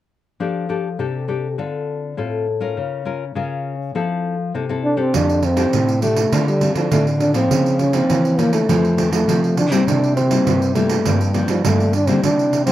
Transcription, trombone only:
4.85 5.01 D4 medium
5.00 5.17 C4 medium
5.16 5.46 D4 medium
5.45 6.02 C4 medium
6.03 6.44 A3 medium
6.48 6.75 G3 medium
6.75 6.90 F3 medium
6.92 7.05 A3 medium
7.20 7.34 D4 medium
7.35 7.81 C4 medium
7.80 7.96 C#4 medium
7.94 8.41 C4 medium
8.39 8.53 A#3 medium
8.54 9.09 A3 medium
9.13 9.54 A3 medium
9.58 9.73 D4 medium
9.72 9.89 C4 medium
9.88 10.16 D4 medium
10.16 10.72 C4 medium
10.75 11.17 A3 medium
11.48 11.63 F3 medium
11.65 11.95 A3 medium
11.94 12.10 D4 medium
12.08 12.23 C4 medium
12.24 12.65 D4 medium
12.66 12.72 C4 medium

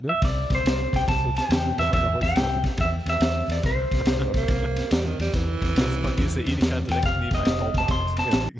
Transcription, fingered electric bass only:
0.22 0.43 C2 medium
0.50 0.61 C2 medium
0.64 0.85 C2 medium
0.93 1.04 C2 medium
1.07 1.39 C2 medium
1.49 1.70 E2 medium
1.78 1.89 E2 medium
1.93 2.14 E2 medium
2.21 2.32 E2 medium
2.35 2.67 C2 medium
2.78 2.99 E2 medium
3.06 3.17 E2 medium
3.20 3.41 E2 medium
3.48 3.59 E2 medium
3.63 3.84 C2 medium
3.92 4.02 C2 medium
4.05 4.26 C2 medium
4.34 4.45 C2 medium
4.49 4.80 C2 medium
4.91 5.12 E2 medium
5.19 5.30 E2 medium
5.33 5.54 E2 medium
5.61 5.72 E2 medium
5.76 6.07 C2 medium
6.18 6.39 E2 medium
6.46 6.57 E2 medium
6.61 6.82 E2 medium
6.88 6.99 E2 medium
7.03 7.24 F1 medium
7.31 7.42 F1 medium
7.47 7.67 F1 medium
7.74 7.85 F1 medium
7.89 8.20 F1 medium
8.33 8.49 A1 medium

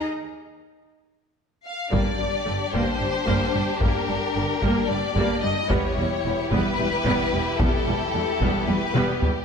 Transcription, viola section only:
1.91 2.17 G3 soft
1.91 2.18 A#3 medium
2.18 2.26 G3 soft
2.46 2.54 D3 soft
2.46 2.54 G3 soft
2.73 2.99 G3 soft
2.73 2.99 A#3 soft
3.01 3.09 G3 soft
3.27 3.53 G3 medium
3.27 3.52 A#3 medium
3.54 3.63 G3 soft
3.81 4.07 G3 medium
3.81 4.07 A#3 medium
4.10 4.18 G3 soft
4.36 4.44 D3 soft
4.36 4.44 G3 soft
4.63 4.87 G3 medium
4.63 4.88 A#3 medium
4.89 4.97 G3 soft
5.17 5.42 G3 medium
5.17 5.42 A#3 medium
5.43 5.51 G3 soft
5.70 5.96 G3 medium
5.70 5.96 B3 medium
5.98 6.06 G3 soft
6.25 6.33 E3 soft
6.25 6.33 G3 soft
6.52 6.77 G3 medium
6.52 6.77 B3 medium
6.79 6.87 G3 soft
7.06 7.31 G3 medium
7.06 7.31 B3 medium
7.33 7.42 G3 soft
7.60 7.85 G3 soft
7.60 7.85 B3 medium
7.87 7.95 G3 soft
8.15 8.23 E3 soft
8.15 8.23 G3 soft
8.42 8.67 G3 medium
8.42 8.67 B3 medium
8.69 8.78 G3 soft
8.96 9.21 G3 medium
8.96 9.21 B3 medium
9.23 9.31 G3 soft

